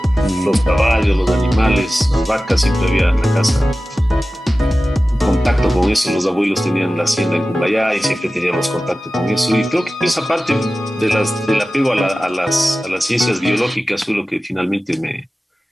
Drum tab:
CC |----------------|----------------|----------------|x---------------|
HH |xxoxx-oxx-oxxxox|xxoxx-oxx-oxxxox|xxoxxxoxxxoxxxox|----------------|
SH |----------------|----------------|----------------|--xxxxxxxxxxxxxx|
SD |----o-------o---|----o-------o---|----o-------oooo|----------------|
BD |o---o-o-o---o---|o---o---o---o---|o---o-o-o---o---|----------------|

CC |----------------|----------------|----------------|
HH |----------------|----------------|----------------|
SH |xxxxxxxxxxxxxxxx|xxxxxxxxxxxxxxxx|xxxxxxxxxxxxxxxx|
SD |----------------|----------------|----------------|
BD |----------------|----------------|----------------|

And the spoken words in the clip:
Los caballos, los animales, las vacas, siempre había en la casa un contacto con eso. Los abuelos tenían la hacienda en Cumbayá y siempre teníamos contacto con eso. Y creo que esa parte de las, del apego a, las, a las ciencias biológicas fue lo que finalmente me,